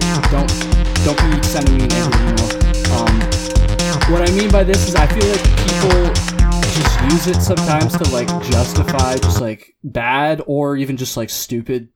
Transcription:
Already playing: F3 D#4 C5
0.01 F3, closed hi-hat, open hi-hat, shaker
0.14 C3, closed hi-hat, shaker
0.24 A#2, kick, snare, clap, closed hi-hat, shaker
0.38 F3
0.48 F2, closed hi-hat, open hi-hat, shaker
0.61 finger snap, snare, shaker
0.72 F3, kick, closed hi-hat, shaker
0.85 snare
0.96 F2, finger snap, closed hi-hat, open hi-hat, shaker
1.08 snare, closed hi-hat, shaker
1.19 F2, kick, snare, clap, closed hi-hat, shaker
1.32 F3, finger snap
1.43 F2, closed hi-hat, open hi-hat, shaker
1.56 closed hi-hat, shaker
1.61 closed hi-hat
1.66 F2, kick, closed hi-hat, shaker
1.79 G#2, closed hi-hat
1.90 F3, snare, closed hi-hat, open hi-hat, shaker
2.03 C3, closed hi-hat, shaker
2.13 A#2, kick, snare, clap, closed hi-hat, shaker
2.27 F3
2.37 F2, closed hi-hat, open hi-hat, shaker
2.50 finger snap, closed hi-hat, shaker
2.61 F3, kick, closed hi-hat, shaker
2.74 open hi-hat
2.85 F2, finger snap, closed hi-hat, open hi-hat, shaker
2.98 closed hi-hat, shaker
3.08 F2, kick, snare, clap, closed hi-hat, shaker
3.21 F3, finger snap, closed hi-hat
3.32 F2, closed hi-hat, open hi-hat, shaker
3.45 closed hi-hat, shaker
3.50 closed hi-hat
3.55 F2, kick, closed hi-hat, shaker
3.68 G#2, closed hi-hat
3.79 F3, closed hi-hat, open hi-hat, shaker
3.92 C3, closed hi-hat, shaker
4.02 A#2, kick, snare, clap, closed hi-hat, shaker
4.16 F3
4.26 F2, closed hi-hat, open hi-hat, shaker
4.39 finger snap, snare, closed hi-hat, shaker
4.50 F3, kick, closed hi-hat, shaker
4.74 F2, finger snap, open hi-hat, shaker
4.87 closed hi-hat, shaker
4.97 F2, kick, snare, clap, closed hi-hat, shaker
5.10 F3, finger snap
5.21 F2, snare, closed hi-hat, open hi-hat, shaker
5.34 snare, closed hi-hat, shaker
5.39 closed hi-hat
5.44 F2, kick, snare, closed hi-hat, shaker
5.57 G#2, snare, closed hi-hat
5.68 F3, snare, closed hi-hat, open hi-hat, shaker
5.81 C3, snare, closed hi-hat, shaker
5.91 A#2, kick, snare, clap, closed hi-hat, shaker
6.04 F3
6.15 F2, closed hi-hat, open hi-hat, shaker
6.28 finger snap, closed hi-hat, shaker
6.39 F3, kick, closed hi-hat, shaker
6.52 open hi-hat
6.63 F2, finger snap, snare, closed hi-hat, open hi-hat, shaker
6.69 snare, closed hi-hat
6.75 snare, closed hi-hat, shaker
6.81 snare, closed hi-hat
6.86 A#2, kick, clap, closed hi-hat, shaker
6.99 F2, finger snap
7.10 F3, closed hi-hat, open hi-hat, shaker
7.23 closed hi-hat, shaker
7.28 closed hi-hat
7.33 F2 F3 D#4 G#4, closed hi-hat, shaker
7.46 G#2, closed hi-hat
7.57 F3, closed hi-hat, open hi-hat, shaker
7.70 C3, closed hi-hat, shaker
7.81 A#2, closed hi-hat, shaker
7.94 F3
8.04 F2, closed hi-hat, open hi-hat, shaker
8.17 snare, closed hi-hat, shaker
8.28 F3, closed hi-hat, shaker
8.41 snare
8.52 F2, closed hi-hat, open hi-hat, shaker
8.64 snare, closed hi-hat, shaker
8.75 F2, closed hi-hat, shaker
8.88 F3, shaker
8.99 F2, closed hi-hat, open hi-hat, shaker
9.12 closed hi-hat, shaker
9.17 closed hi-hat
9.22 F2, closed hi-hat, shaker
9.35 G#2, closed hi-hat, shaker

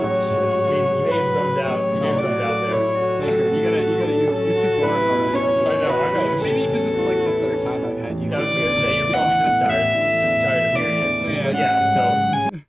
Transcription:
Already playing: F#3 F#4 G#4
0.02 A1 F#4 C#5
0.30 G#2
0.56 F#4
0.84 G#4
1.08 B4 C#5
1.38 F#4
1.64 A1 A4 C#5
1.93 A2
2.16 F#4 D5
2.20 F#4
2.48 A4
2.70 E4 C#5
2.74 C#5
2.99 F#4
3.23 A1 A4
3.52 A2
3.78 F#4
4.03 D4 A4
4.28 C#4 A4 C#5
4.57 F#4
4.82 A1 E3 E4 B4 C#5
5.10 E2
5.34 C#4 E4 C#5
5.61 B4
5.87 F#4 B4 C#5
6.15 E4
6.42 A1 C#4 A4
6.70 E2
6.97 E4 F#4
7.26 E4 B4
7.55 C#4 C#5
7.82 B3 E4
8.08 A1 E2 E3 A4 D5
8.22 A2
8.34 D3 E4 D5
8.47 E3
8.60 E2 D3
8.75 A2
8.86 E2 A3
9.01 A2
9.13 D3 E4 F#5
9.28 E3
9.41 E2 D3
9.53 A2
9.68 A1 E2 E5
9.82 A2
9.94 D3 E4
10.09 E3
10.21 E2 D3
10.36 A2
10.46 E2 A3
10.61 A2
10.73 D3 E4 D5
10.88 E3
11.00 E2 D3
11.13 A2
11.27 A1 C#3 G#3 G#4 C#5
11.38 F#3
11.51 G#3 C#4
11.56 F#5
11.65 C#4
11.79 G#2 G#3
11.93 F#3
12.06 C#3 G#3
12.20 F#3
12.33 G#3 C#4 G#5

